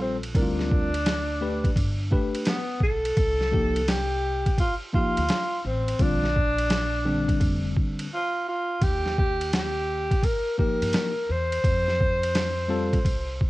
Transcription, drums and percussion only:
0.23 ride
0.35 kick, ride
0.59 snare
0.71 kick
0.94 ride
1.06 snare, hi-hat pedal, ride
1.64 kick, ride
1.76 kick, ride
2.12 kick
2.35 ride
2.45 snare, hi-hat pedal, ride
2.80 kick
3.05 ride
3.17 kick, ride
3.41 snare
3.54 kick
3.76 ride
3.88 snare, hi-hat pedal, ride
4.46 kick, ride
4.58 kick, ride
4.94 kick
5.17 ride
5.29 snare, hi-hat pedal, ride
5.88 ride
5.99 kick, ride
6.24 snare
6.36 kick
6.58 ride
6.70 snare, hi-hat pedal, ride
7.29 kick, ride
7.40 kick, ride
7.77 kick
7.99 ride
8.82 kick, ride
9.06 snare
9.18 kick
9.41 ride
9.53 snare, hi-hat pedal, ride
10.11 kick, ride
10.23 kick, ride
10.59 kick
10.82 ride
10.93 snare, hi-hat pedal, ride
11.52 ride
11.64 kick, ride
11.88 snare
12.00 kick
12.23 ride
12.35 snare, hi-hat pedal, ride
12.93 kick, ride
13.05 kick, ride
13.41 kick

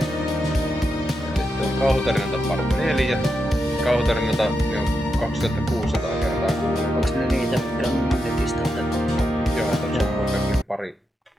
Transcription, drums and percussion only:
0.01 snare, closed hi-hat, tambourine
0.28 closed hi-hat, tambourine
0.43 snare
0.55 kick, closed hi-hat, tambourine
0.82 kick, closed hi-hat, tambourine
1.09 snare, closed hi-hat, tambourine
1.36 kick, tambourine, crash
1.63 closed hi-hat, tambourine
1.90 kick, closed hi-hat, tambourine
2.17 snare, closed hi-hat, tambourine
2.44 closed hi-hat
2.71 kick, closed hi-hat, tambourine
2.97 kick, closed hi-hat, tambourine
3.24 snare, closed hi-hat, tambourine
3.51 kick, open hi-hat, tambourine
3.78 closed hi-hat, tambourine
4.06 kick, closed hi-hat, tambourine
4.33 snare, closed hi-hat, tambourine
4.59 kick, closed hi-hat, tambourine
4.87 kick, closed hi-hat, tambourine
5.13 kick, closed hi-hat, tambourine
5.40 high tom, tambourine
5.67 mid tom, tambourine
5.83 floor tom
5.95 kick, crash, tambourine
6.22 kick, hi-hat pedal, open hi-hat, tambourine
6.48 snare, hi-hat pedal, open hi-hat, tambourine
6.76 hi-hat pedal, open hi-hat
7.03 kick, hi-hat pedal, open hi-hat, tambourine
7.30 kick, hi-hat pedal, open hi-hat, tambourine
7.56 snare, hi-hat pedal, open hi-hat, tambourine
7.84 hi-hat pedal, open hi-hat, tambourine
8.11 kick, hi-hat pedal, open hi-hat
8.38 kick, hi-hat pedal, open hi-hat, tambourine
8.65 snare, hi-hat pedal, open hi-hat, tambourine
8.92 hi-hat pedal, open hi-hat, tambourine
9.07 snare
9.19 kick, hi-hat pedal, open hi-hat, tambourine
9.46 kick, hi-hat pedal, open hi-hat, tambourine
9.73 snare, hi-hat pedal, open hi-hat, tambourine
10.00 kick, hi-hat pedal, open hi-hat, tambourine
10.27 hi-hat pedal, open hi-hat, tambourine
10.54 kick, hi-hat pedal, open hi-hat, tambourine

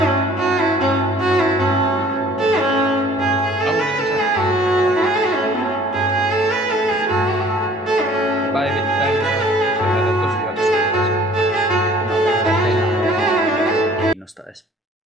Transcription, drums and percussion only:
0.39 tabla tin, tabla ge
0.59 tabla na
0.79 tabla na, tabla ge
1.19 tabla tin, tabla ge
1.40 tabla na
1.59 tabla na, tabla ge
1.99 tabla na
2.38 tabla tin
2.78 tabla na
3.17 tabla tin, tabla ge
3.58 tabla na
3.97 tabla te
4.06 tabla te
4.16 tabla ke
4.26 tabla te
4.36 tabla na, tabla ge
4.75 tabla na
4.96 tabla na
5.16 tabla tin
5.55 tabla na
5.75 tabla na
5.94 tabla tin, tabla ge
6.33 tabla na
6.72 tabla te
6.82 tabla te
6.91 tabla ke
7.01 tabla te
7.10 tabla na, tabla ge
7.49 tabla na
7.88 tabla tin
8.27 tabla na
8.65 tabla tin, tabla ge
8.84 tabla na
8.94 tabla ke
9.03 tabla na, tabla ge
9.22 tabla te
9.41 tabla na
9.80 tabla na, tabla ge
10.18 tabla na
10.57 tabla te
10.76 tabla na
10.94 tabla na, tabla ge
11.32 tabla te
11.51 tabla na
11.70 tabla na, tabla ge
12.09 tabla te
12.27 tabla na
12.46 tabla na, tabla ge
12.84 tabla te
12.95 tabla te
13.04 tabla ke
13.13 tabla te
13.22 tabla tin
13.59 tabla te
13.79 tabla te
13.98 tabla tin, tabla ge

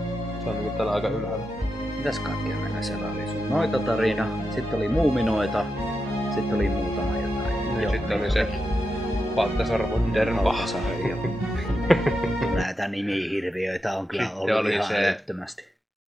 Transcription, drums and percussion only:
1.61 taiko
4.95 taiko
5.78 taiko
6.61 taiko
7.03 taiko
7.46 taiko
7.87 taiko
8.29 taiko
8.71 taiko
9.13 taiko
9.55 taiko
9.98 taiko
10.41 taiko
10.83 taiko
11.26 taiko high
11.40 taiko high
11.54 taiko low
11.69 taiko
12.11 taiko
12.53 taiko

